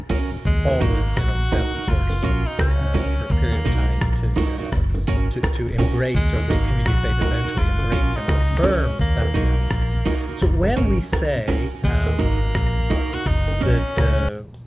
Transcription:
0.09 tonewheel organ F#3 A#3 C#4, clean electric guitar C#4 F#4 A#4, kick, open hi-hat, high bongo, low bongo
0.32 tonewheel organ F#2 C#3
0.45 fingered electric bass D#2, tenor saxophone G#3, kick
0.67 tonewheel organ D#2 A#2, high bongo
0.80 fingered electric bass G#1, tonewheel organ F#3 A#3 D#4, tenor saxophone A#3, clean electric guitar D#4 F#4 A#4, kick, closed hi-hat, high bongo
1.17 fingered electric bass A#1, tenor saxophone F#4, kick, cross-stick
1.38 tonewheel organ D#2 A#2
1.52 tonewheel organ F#3 A#3 D#4, clean electric guitar D#4 F#4 A#4, kick, closed hi-hat, high bongo, low bongo
1.74 tonewheel organ D#2 A#2, clean electric guitar D#4 F#4 A#4
1.88 fingered electric bass F#1, tenor saxophone F4, kick, cross-stick
2.09 tonewheel organ F#2 C#3, high bongo
2.22 fingered electric bass A#1, tonewheel organ F#3 A#3 C#4, clean electric guitar C#4 F#4 A#4, kick, closed hi-hat
2.47 tenor saxophone D#4
2.59 fingered electric bass C#2, tenor saxophone C#4, kick, cross-stick, high bongo
2.81 tonewheel organ F#2 C#3
2.94 tonewheel organ F#3 A#3 C#4, clean electric guitar C#4 F#4 A#4, kick, open hi-hat, high bongo, low bongo
3.17 tonewheel organ F#2 C#3
3.30 fingered electric bass D#2, tenor saxophone A#3, kick
3.52 tonewheel organ D#2 A#2, high bongo
3.64 fingered electric bass B1, tonewheel organ F#3 A#3 D#4, clean electric guitar D#4 F#4 A#4, kick, closed hi-hat, high bongo
4.01 fingered electric bass A#1, kick, cross-stick
4.23 tonewheel organ D#2 A#2
4.36 tonewheel organ F#3 A#3 D#4, clean electric guitar D#4 F#4 A#4, kick, open hi-hat, high bongo, low bongo
4.58 tonewheel organ D#2 A#2, clean electric guitar D#4 F#4 A#4
4.72 fingered electric bass F#1, kick, cross-stick
4.94 tonewheel organ F#2 C#3, high bongo
5.07 fingered electric bass G#1, tonewheel organ F#3 A#3 C#4, clean electric guitar C#4 F#4 A#4, kick, closed hi-hat
5.43 kick, cross-stick, high bongo
5.66 tonewheel organ F#2 C#3
5.78 tonewheel organ F#3 A#3 C#4, clean electric guitar C#4 F#4 A#4, kick, open hi-hat, high bongo, low bongo
6.15 fingered electric bass D#2, tenor saxophone G#3, kick
6.36 tonewheel organ D#2 A#2, high bongo
6.49 fingered electric bass G#1, tonewheel organ F#3 A#3 D#4, tenor saxophone A#3, clean electric guitar D#4 F#4 A#4, kick, closed hi-hat, high bongo
6.86 fingered electric bass A#1, tenor saxophone F#4, kick, cross-stick
7.08 tonewheel organ D#2 A#2
7.21 tonewheel organ F#3 A#3 D#4, clean electric guitar D#4 F#4 A#4, kick, closed hi-hat, high bongo, low bongo
7.43 tonewheel organ D#2 A#2, clean electric guitar D#4 F#4 A#4
7.57 fingered electric bass F#1, tenor saxophone F4, kick, cross-stick
7.79 tonewheel organ F#2 C#3, high bongo
7.92 fingered electric bass A#1, tonewheel organ F#3 A#3 C#4, clean electric guitar C#4 F#4 A#4, kick, closed hi-hat
8.16 tenor saxophone D#4
8.28 fingered electric bass C#2, kick, cross-stick, high bongo
8.51 tonewheel organ F#2 C#3
8.63 tonewheel organ F#3 A#3 C#4, clean electric guitar C#4 F#4 A#4, tenor saxophone C#4, kick, open hi-hat, high bongo, low bongo
8.86 tonewheel organ F#2 C#3
8.99 fingered electric bass D#2, tenor saxophone A#3, kick
9.22 tonewheel organ D#2 A#2, high bongo
9.34 fingered electric bass B1, tonewheel organ F#3 A#3 D#4, tenor saxophone A#3, clean electric guitar D#4 F#4 A#4, kick, closed hi-hat, high bongo
9.71 fingered electric bass A#1, kick, cross-stick
9.93 tonewheel organ D#2 A#2
10.06 tonewheel organ F#3 A#3 D#4, clean electric guitar D#4 F#4 A#4, kick, closed hi-hat, high bongo, low bongo
10.28 tonewheel organ D#2 A#2, clean electric guitar D#4 F#4 A#4
10.42 fingered electric bass F#1, kick, cross-stick
10.63 tonewheel organ F#2 C#3, high bongo
10.77 fingered electric bass G#1, tonewheel organ F#3 A#3 C#4, clean electric guitar C#4 F#4 A#4, kick, closed hi-hat
11.13 kick, cross-stick, high bongo
11.35 tonewheel organ F#2 C#3
11.48 tonewheel organ F#3 A#3 C#4, clean electric guitar C#4 F#4 A#4, kick, open hi-hat, high bongo, low bongo
11.84 fingered electric bass D#2, tenor saxophone G#3, kick
12.06 tonewheel organ D#2 A#2, high bongo
12.18 fingered electric bass G#1, tonewheel organ F#3 A#3 D#4, tenor saxophone A#3, clean electric guitar D#4 F#4 A#4, kick, closed hi-hat, high bongo
12.55 fingered electric bass A#1, kick, cross-stick
12.77 tonewheel organ D#2 A#2
12.90 tonewheel organ F#3 A#3 D#4, clean electric guitar D#4 F#4 A#4, kick, closed hi-hat, high bongo, low bongo
13.12 tonewheel organ D#2 A#2, clean electric guitar D#4 F#4 A#4, tenor saxophone F#4
13.26 fingered electric bass F#1, tenor saxophone D#4, kick, cross-stick
13.48 tonewheel organ F#2 C#3, high bongo
13.61 fingered electric bass A#1, tonewheel organ F#3 A#3 C#4, clean electric guitar C#4 F#4 A#4, tenor saxophone C#4, kick, closed hi-hat
13.97 fingered electric bass C#2, kick, cross-stick, high bongo
14.20 tonewheel organ F#2 C#3

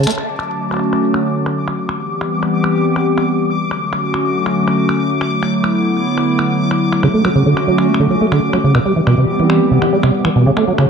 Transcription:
Already playing: synth texture A5
0.03 acid bass A3, finger snap, closed hi-hat
0.07 closed hi-hat
0.10 closed hi-hat
0.12 closed hi-hat
0.18 analog synth pad D3 F#3 A3 C#4 F#4, synth texture D6, finger snap, crash
0.26 closed hi-hat
0.39 finger snap
0.71 finger snap
0.74 finger snap
0.77 finger snap
0.79 finger snap
0.93 finger snap
1.14 finger snap
1.46 finger snap
1.68 finger snap
1.89 analog synth pad E3 G3 B3 C4 G4, finger snap
2.21 finger snap
2.43 finger snap
2.64 finger snap
2.96 finger snap
3.18 finger snap
3.60 analog synth pad D3 F#3 A3 C#4 F#4
3.71 finger snap
3.93 finger snap
4.14 finger snap
4.46 finger snap
4.68 finger snap
4.89 finger snap
5.21 finger snap
5.32 analog synth pad D3 B3 E4
5.43 finger snap
5.64 finger snap
6.18 finger snap
6.39 finger snap
6.71 finger snap
6.92 finger snap
7.03 acid bass C#3, analog synth pad A3 C#4 F#4, finger snap
7.14 acid bass A3
7.25 acid bass F#3, finger snap
7.35 acid bass C#3
7.46 acid bass D3
7.57 finger snap
7.67 acid bass F#3
7.78 finger snap
7.89 acid bass C#4
7.94 finger snap
8.00 acid bass D3
8.10 acid bass F#3
8.21 acid bass A3
8.32 acid bass D3, finger snap
8.53 acid bass F#3, finger snap
8.64 acid bass C#3
8.75 acid bass B2, analog synth pad E3 G3 B3 C4 G4, finger snap
8.85 acid bass G3
8.96 acid bass E3
9.07 acid bass B2, finger snap
9.18 acid bass C3
9.39 acid bass E3
9.50 finger snap
9.60 acid bass B3
9.71 acid bass C3
9.82 acid bass E3, finger snap
9.93 acid bass G3
10.03 acid bass C3, finger snap
10.25 acid bass E3, finger snap
10.35 acid bass B2
10.46 acid bass C#3, analog synth pad D3 F#3 A3 C#4 F#4
10.57 acid bass A3, finger snap
10.68 acid bass F#3
10.78 acid bass C#3, finger snap

